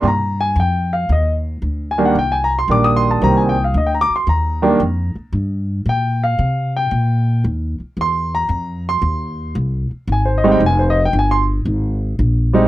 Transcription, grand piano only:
0.08 0.40 A#5 medium
0.41 0.57 G#5 medium
0.60 0.93 G5 medium
0.93 1.10 F5 medium
1.12 1.33 D#5 medium
1.91 2.03 G#5 medium
1.98 2.14 D#3 medium
1.98 2.14 G3 medium
1.98 2.14 A#3 medium
1.98 2.14 D4 medium
2.05 2.15 F#5 medium
2.19 2.34 G5 medium
2.32 2.50 G#5 medium
2.44 2.56 A#5 medium
2.59 2.68 C6 medium
2.69 3.20 D#3 medium
2.69 3.21 G3 medium
2.69 3.21 A#3 medium
2.69 3.21 D4 medium
2.69 2.87 D6 medium
2.84 3.03 D#6 medium
2.96 3.09 C6 loud
3.11 3.20 A5 medium
3.22 3.54 D#3 medium
3.22 3.54 G3 medium
3.22 3.54 A#3 medium
3.22 3.54 C4 medium
3.22 3.40 A#5 medium
3.37 3.55 G#5 medium
3.49 3.62 G5 medium
3.64 3.74 F5 medium
3.77 3.88 D#5 medium
3.87 3.92 G5 medium
3.94 4.11 A#5 medium
4.01 4.14 D6 loud
4.16 4.26 C6 medium
4.29 5.13 A#5 medium
4.62 4.78 D#3 medium
4.62 4.78 G3 medium
4.62 4.79 A#3 medium
4.62 4.79 D4 medium
5.89 6.22 G5 medium
6.24 6.72 F5 medium
6.77 7.42 G5 medium
8.01 8.33 C6 medium
8.35 8.83 A#5 medium
8.89 9.53 C6 medium
10.12 10.27 G#5 medium
10.25 10.43 C5 medium
10.38 10.49 D#5 medium
10.44 10.60 G3 medium
10.44 10.60 G#3 medium
10.44 10.60 C4 medium
10.44 10.60 D#4 medium
10.52 10.61 G5 medium
10.66 10.81 G#5 medium
10.79 10.96 C5 medium
10.90 11.02 D#5 medium
11.05 11.14 G5 medium
11.19 11.33 G#5 medium
11.31 11.42 C6 medium
12.53 12.68 G3 medium
12.53 12.68 G#3 medium
12.53 12.68 C4 medium
12.53 12.68 D#4 medium

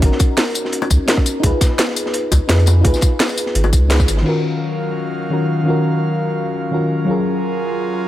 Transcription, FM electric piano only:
0.00 1.07 C#4 medium
0.00 1.08 D#4 medium
0.00 0.03 F#4 medium
0.00 1.07 F#4 medium
0.00 0.05 A#4 loud
0.05 1.08 A#4 loud
1.07 1.41 C#4 medium
1.07 1.39 D#4 medium
1.07 1.42 F#4 medium
1.07 1.42 A#4 medium
1.40 2.46 D#4 loud
1.40 2.47 F4 medium
1.44 2.48 G#4 medium
1.44 2.49 B4 loud
2.48 2.80 D#4 medium
2.48 2.82 F4 medium
2.48 2.83 G#4 medium
2.48 2.83 B4 medium
2.81 3.87 D#4 loud
2.81 3.88 F4 medium
2.85 3.89 G#4 medium
2.85 3.90 B4 loud
3.89 4.23 D#4 medium
3.89 4.23 F4 medium
3.89 4.24 G#4 medium
3.89 4.25 B4 medium
4.22 5.28 D#3 medium
4.22 5.29 C#4 medium
4.22 5.30 F4 medium
4.27 5.30 F#4 medium
4.27 5.31 A#4 loud
5.30 5.62 D#3 medium
5.30 5.64 C#4 medium
5.30 5.65 F4 medium
5.30 5.65 F#4 medium
5.30 5.66 A#4 medium
5.64 6.69 D#3 medium
5.64 6.70 C#4 medium
5.64 6.71 F4 medium
5.68 6.71 F#4 medium
5.68 6.72 A#4 loud
6.71 7.05 D#3 medium
6.71 7.05 C#4 medium
6.71 7.06 F4 medium
6.71 7.06 F#4 medium
6.71 7.07 A#4 medium
7.05 8.07 F#3 medium
7.05 8.07 C#4 medium
7.05 8.07 F4 medium
7.10 8.07 G#4 medium
7.10 8.07 A#4 loud

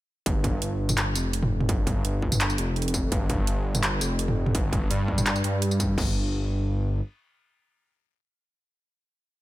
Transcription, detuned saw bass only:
0.26 0.60 G1 medium
0.62 1.14 G1 loud
1.15 1.68 F1 medium
1.69 2.03 G1 medium
2.05 2.57 G1 medium
2.58 3.11 F1 medium
3.12 3.46 G1 medium
3.48 4.00 G1 medium
4.01 4.53 F1 medium
4.55 4.89 G1 loud
4.90 5.43 G2 medium
5.44 5.96 G2 loud
5.98 7.01 G1 medium

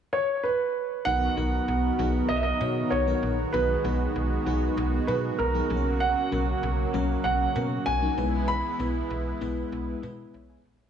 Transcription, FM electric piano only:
1.06 1.25 F#3 medium
1.06 1.26 B3 medium
1.06 1.26 D#4 medium
1.06 1.26 A#4 medium
1.36 1.76 F#3 medium
1.36 1.76 B3 medium
1.36 1.76 D#4 medium
1.36 1.76 A#4 medium
1.98 2.38 F#3 medium
1.98 2.38 B3 medium
1.98 2.38 D#4 medium
1.98 2.38 G#4 medium
2.60 2.90 F#3 medium
2.60 2.90 B3 medium
2.60 2.90 D#4 medium
2.60 2.90 C#5 medium
3.07 3.36 F#3 medium
3.07 3.36 B3 medium
3.07 3.37 D#4 medium
3.07 3.37 A#4 medium
3.53 3.73 F#3 medium
3.53 3.73 B3 medium
3.53 3.73 D#4 medium
3.53 3.73 G#4 medium
3.84 4.23 F#3 medium
3.84 4.23 B3 medium
3.84 4.24 D#4 medium
3.84 4.24 G#4 medium
4.46 4.85 F#3 medium
4.46 4.85 B3 medium
4.46 4.85 D#4 medium
4.46 4.86 G#4 loud
5.08 5.37 F#3 medium
5.08 5.37 B3 medium
5.08 5.38 D#4 medium
5.08 5.38 G#4 medium
5.54 5.68 F#3 medium
5.54 5.70 B3 medium
5.54 5.70 D#4 medium
5.54 5.69 G#4 medium
5.69 6.19 F#3 medium
5.69 6.19 A#3 medium
5.69 6.20 C#4 medium
5.69 5.77 G#4 medium
5.77 6.23 A#4 medium
6.31 6.70 F#3 medium
6.31 6.71 A#3 medium
6.31 6.71 C#4 medium
6.31 6.71 A#4 medium
6.93 7.32 F#3 medium
6.93 7.32 A#3 medium
6.93 7.33 C#4 medium
6.93 7.33 A#4 loud
7.55 7.85 F#3 medium
7.55 7.85 A#3 medium
7.55 7.85 C#4 medium
7.55 7.85 A#4 medium
8.01 8.17 F#3 medium
8.01 8.17 A#3 medium
8.01 8.18 C#4 medium
8.01 8.18 D#4 medium
8.17 8.67 G#3 medium
8.17 8.67 B3 medium
8.17 8.67 E4 medium
8.17 8.67 B4 medium
8.79 9.18 G#3 medium
8.79 9.18 B3 medium
8.79 9.18 E4 medium
8.79 9.19 B4 medium
9.41 9.80 G#3 medium
9.41 9.80 B3 medium
9.41 9.80 E4 medium
9.41 9.80 B4 medium
10.02 10.32 G#3 medium
10.02 10.32 B3 medium
10.02 10.32 E4 medium
10.02 10.33 B4 medium
10.34 10.49 C#5 medium
10.34 10.49 E5 medium
10.49 10.79 E5 medium
10.49 10.79 G#5 medium
10.80 10.90 C#5 medium
10.80 10.90 E5 medium

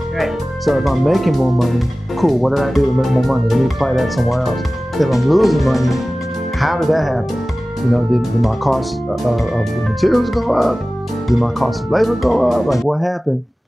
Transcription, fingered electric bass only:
0.00 0.32 E1 loud
0.39 0.63 F1 loud
0.68 0.84 G1 medium
0.87 1.27 A1 medium
1.34 1.57 C2 loud
1.61 1.78 E2 medium
1.81 2.21 G#1 loud
2.29 2.52 A1 loud
2.57 2.76 A#1 medium
2.76 3.16 C2 medium
3.24 3.47 A#1 loud
3.52 3.68 A1 medium
3.71 4.11 E1 loud
4.19 4.42 F1 loud
4.46 4.66 G1 medium
4.66 5.06 F1 medium
5.13 5.36 C2 loud
5.40 5.57 A#1 loud
5.60 6.00 E1 medium
6.07 6.47 F2 medium
6.54 6.94 E2 medium
7.02 7.42 G1 medium
7.49 7.89 G#1 medium
7.96 8.36 A1 loud
8.44 8.84 C#2 medium
8.92 9.32 D2 medium
9.38 9.87 E2 medium
9.86 10.26 F1 loud
10.33 10.74 A1 medium
10.81 11.21 G1 loud
11.28 11.69 D2 loud
11.75 12.16 A1 loud
12.23 12.63 E2 loud
12.70 12.82 D2 medium

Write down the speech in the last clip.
Right. So if I'm making more money, cool. What did I do to make more money? Let me apply that somewhere else. If I'm losing money, how did that happen? You know, did, did my cost uh, of the materials go up? Did my cost of labor go up? Like what happened?